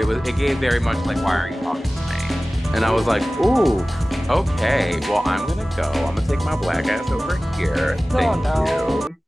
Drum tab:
HH |x-x-x-x-xxxx----|x-x-x-x-x-x-x-x-|x-x-x-x-x-x-x-x-|x-x-x-x-x-x-x-x-|
SH |x-xxx-xxx-xx----|xx-xxx-xxx-xxx-x|xx-xxx-xxx-xxx-x|xx-xxx-xxx-xxx-x|
CP |----x-----------|----x-------x---|----x-------x---|----x-------x---|
SD |----o---oooo-ooo|----o------oo--o|----o----oo---o-|----o------oo--o|
BD |o--o--oo--------|o-----oo------o-|o--o--oo--------|o-----oo------o-|

HH |x-x-x-x-x-x-x-x-|
SH |xx-xxx-xxx-xxx-x|
CP |----x-------x---|
SD |----o---o-----o-|
BD |o--o--oo--oo----|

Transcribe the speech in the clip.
It was. It gave very much like, "Why are you talking to me?" And I was like, "Ooh, okay. Well, I'm gonna go. I'm gonna take my black ass over here. Oh, Thank no. you."